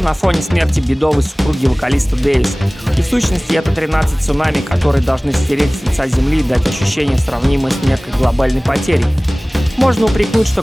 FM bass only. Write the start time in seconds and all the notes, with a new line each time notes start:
Already playing: F1
0.24 C2
0.50 F2
0.61 D2
1.03 D2
1.13 D2
1.40 C2
1.66 F1
1.92 G1
2.34 G1
2.45 G2
2.61 G2
2.87 D2
3.13 G1
3.23 G1
3.66 G2
3.92 G1
4.02 F1
4.45 C2
4.55 F2
4.71 F2
4.81 D2
5.24 D2
5.34 D2
5.60 C2
5.87 F1
6.13 G1
6.55 G1
6.66 G2
6.82 G2
7.08 D2
7.34 G1
7.44 G1
7.87 G2
8.13 G1
8.23 F1
8.66 C2
8.76 F2
8.92 F2
9.02 D2
9.44 D2
9.55 D2
9.81 F2
10.08 A#1
10.34 C2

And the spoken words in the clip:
на фоне смерти бедовой супруги вокалиста Дэвиса. И в сущности это 13 цунами, которые должны стереть с лица земли и дать ощущение, сравнимое с некой глобальной потерей. Можно упрекнуть, что